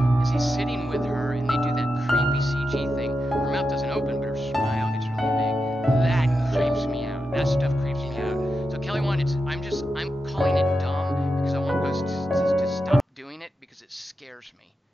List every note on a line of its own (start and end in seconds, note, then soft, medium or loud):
0.00 0.32 B1 medium
0.00 1.50 D6 medium
0.34 0.89 B3 soft
0.34 0.89 D4 medium
0.93 1.48 G#3 soft
0.93 1.48 B3 soft
0.93 1.48 D4 soft
1.49 2.09 B3 soft
1.49 2.09 D4 soft
1.49 2.11 E6 medium
2.09 2.72 C#2 medium
2.09 3.34 F6 loud
2.73 3.31 G#3 soft
2.73 3.31 C#4 medium
3.31 3.92 G#3 soft
3.31 3.92 C#4 medium
3.31 3.94 G#5 medium
3.96 4.54 G#3 soft
3.96 4.54 C#4 soft
4.54 5.20 A2 medium
4.54 5.20 A5 loud
5.18 5.84 A3 soft
5.18 5.84 C#4 medium
5.18 5.86 F#5 medium
5.84 6.57 B1 medium
5.84 6.57 E5 medium
6.55 7.33 G#3 soft
6.55 7.33 D4 soft
6.55 7.35 D5 medium
7.32 8.14 C#2 medium
7.32 9.69 C#5 medium
8.17 8.90 A3 soft
8.17 8.90 F#4 soft
8.94 9.69 C#2 medium
9.72 10.40 G#3 soft
9.72 10.40 G#4 soft
10.38 12.85 F#2 medium
10.38 11.71 C#5 medium
11.09 12.09 C#3 medium
11.69 12.30 F#3 soft
11.69 12.32 B4 medium
11.73 12.30 A3 soft
11.73 12.30 F#4 soft
12.31 12.91 C#5 medium
12.35 12.93 F#3 soft
12.90 13.00 B1 medium
12.90 13.00 D5 medium